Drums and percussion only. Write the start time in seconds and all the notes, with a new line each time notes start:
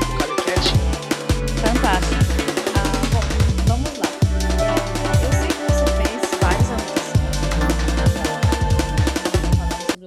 0.01 snare, ride, shaker
0.11 ride
0.20 snare, ride, shaker
0.38 snare, ride, shaker
0.47 snare, ride, shaker
0.56 snare, ride, shaker
0.66 snare, ride, shaker
0.75 kick, ride, shaker
0.93 snare, ride, shaker
1.02 closed hi-hat
1.11 snare, ride, shaker
1.21 ride
1.29 snare, ride, shaker
1.48 ride, shaker
1.57 snare, closed hi-hat
1.66 snare, ride, shaker
1.75 snare, ride
1.84 snare, ride, shaker
1.93 snare, ride
2.02 snare, ride, shaker
2.12 snare
2.21 kick, open hi-hat, shaker
2.30 snare, shaker
2.39 snare, ride
2.48 snare, ride, shaker
2.57 snare, ride, shaker
2.67 snare, ride
2.75 snare, ride, shaker
2.85 snare, closed hi-hat, ride
2.94 snare, ride, shaker
3.03 snare, ride
3.12 kick, snare, ride, shaker
3.22 snare, shaker
3.30 snare, ride, shaker
3.40 kick, snare, ride, shaker
3.49 shaker
3.58 snare, ride
3.67 kick, ride, shaker
3.86 snare, ride, shaker
3.95 closed hi-hat
4.04 snare, ride, shaker
4.13 ride
4.22 kick, ride, shaker
4.40 ride, shaker
4.50 snare, closed hi-hat
4.58 ride, shaker
4.68 snare
4.77 snare, ride, shaker
4.87 closed hi-hat
4.95 snare, ride, shaker
5.05 snare
5.14 kick, open hi-hat, shaker
5.23 snare
5.32 kick, ride, shaker
5.41 snare
5.50 snare, ride, shaker
5.68 snare, ride, shaker
5.78 closed hi-hat
5.87 snare, ride, shaker
5.96 ride
6.05 snare, ride, shaker
6.23 snare, ride, shaker
6.33 snare, ride, shaker
6.42 snare, ride, shaker
6.51 snare, ride, shaker
6.60 kick, ride, shaker
6.79 snare, ride, shaker
6.88 closed hi-hat
6.96 snare, ride, shaker
7.06 ride
7.15 kick, ride, shaker
7.33 ride, shaker
7.43 snare, closed hi-hat
7.51 snare, ride, shaker
7.61 closed hi-hat
7.70 snare, ride, shaker
7.79 snare, shaker
7.88 snare, closed hi-hat, ride
7.97 snare, shaker
8.06 kick, open hi-hat, shaker
8.16 snare
8.25 snare, ride, shaker
8.34 ride
8.43 kick, snare, ride, shaker
8.52 snare, ride
8.61 ride, shaker
8.70 kick, closed hi-hat, ride
8.79 snare, ride, shaker
8.89 ride
8.98 kick, snare, ride, shaker
9.07 snare, ride
9.16 snare, ride, shaker
9.25 snare, closed hi-hat, ride
9.34 snare, ride, shaker
9.44 snare
9.52 kick, ride, shaker
9.71 snare, ride, shaker
9.80 closed hi-hat
9.89 snare, ride, shaker